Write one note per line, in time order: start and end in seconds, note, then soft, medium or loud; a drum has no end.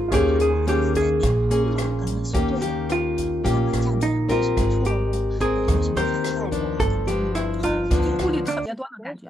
0.00 0.08 F4 soft
0.00 0.13 F4 medium
0.00 0.10 G#4 soft
0.00 0.11 A#4 soft
0.00 0.12 C5 medium
0.08 1.19 D#2 medium
0.08 1.20 D#3 medium
0.08 0.47 A#3 medium
0.08 2.28 F4 soft
0.08 2.29 G#4 soft
0.08 2.30 A#4 soft
0.08 kick medium
0.08 cross-stick medium
0.08 closed hi-hat medium
0.12 0.48 C#4 medium
0.12 0.41 G4 medium
0.12 0.48 G#4 medium
0.12 2.31 C#5 medium
0.40 0.68 G#4 medium
0.40 closed hi-hat soft
0.67 1.22 A#3 medium
0.67 1.23 C#4 medium
0.67 0.96 G4 medium
0.67 1.23 G#4 medium
0.67 closed hi-hat soft
0.95 1.75 G#4 medium
0.95 kick soft
0.95 closed hi-hat soft
1.23 2.30 A#1 loud
1.23 2.31 A#2 medium
1.23 kick medium
1.23 cross-stick medium
1.23 closed hi-hat medium
1.51 2.29 A#3 medium
1.51 2.30 C#4 medium
1.51 2.30 G#4 medium
1.51 closed hi-hat soft
1.78 cross-stick medium
1.78 closed hi-hat soft
2.07 kick soft
2.07 closed hi-hat soft
2.33 3.41 D#2 medium
2.33 3.42 D#3 soft
2.33 2.57 A#3 soft
2.33 2.57 C#4 medium
2.33 2.57 G4 medium
2.33 kick medium
2.33 closed hi-hat soft
2.61 3.40 A#3 soft
2.61 3.40 C#4 soft
2.61 3.41 G4 soft
2.61 closed hi-hat soft
2.89 3.98 F4 medium
2.89 cross-stick soft
2.89 closed hi-hat soft
3.18 kick soft
3.18 closed hi-hat soft
3.44 3.71 A#1 medium
3.44 4.53 A#2 soft
3.44 4.00 A#3 medium
3.44 4.00 C#4 soft
3.44 4.00 G4 medium
3.44 kick soft
3.44 closed hi-hat medium
3.73 4.52 A#1 medium
3.73 cross-stick medium
3.73 closed hi-hat soft
4.01 4.30 D#4 medium
4.01 closed hi-hat soft
4.29 5.35 C4 medium
4.29 4.86 F4 medium
4.29 5.36 G4 medium
4.29 5.36 A#4 medium
4.29 kick soft
4.29 closed hi-hat soft
4.57 5.64 G#1 medium
4.57 5.65 G#3 medium
4.57 kick medium
4.57 cross-stick medium
4.57 closed hi-hat soft
4.85 5.41 G4 medium
4.85 closed hi-hat soft
5.13 closed hi-hat soft
5.40 5.91 C4 medium
5.40 5.98 G#4 medium
5.40 5.92 A#4 medium
5.40 kick soft
5.40 closed hi-hat soft
5.68 5.94 D#2 medium
5.68 6.77 D#3 medium
5.68 kick soft
5.68 cross-stick medium
5.68 closed hi-hat soft
5.95 6.75 D#2 medium
5.95 6.47 C4 medium
5.95 6.47 G4 medium
5.95 6.48 A#4 medium
5.95 6.48 C5 medium
5.95 closed hi-hat soft
6.24 cross-stick medium
6.24 closed hi-hat soft
6.52 7.03 F3 soft
6.52 7.03 B3 medium
6.52 7.03 D4 medium
6.52 kick soft
6.52 closed hi-hat soft
6.79 7.87 G1 medium
6.79 7.88 G2 medium
6.79 7.08 A4 medium
6.79 kick medium
6.79 closed hi-hat soft
7.07 7.86 F3 soft
7.07 7.86 B3 soft
7.07 7.87 D4 medium
7.07 7.35 G4 medium
7.07 closed hi-hat soft
7.35 7.63 E4 medium
7.35 cross-stick medium
7.35 closed hi-hat soft
7.63 8.48 F4 medium
7.63 kick soft
7.63 closed hi-hat soft
7.91 8.16 D2 medium
7.91 8.66 D3 medium
7.91 8.46 F3 medium
7.91 8.46 B3 medium
7.91 8.46 D4 medium
7.91 kick medium
7.91 closed hi-hat medium
8.19 8.66 D2 medium
8.19 cross-stick medium
8.19 closed hi-hat soft
8.46 8.66 D4 medium
8.46 closed hi-hat soft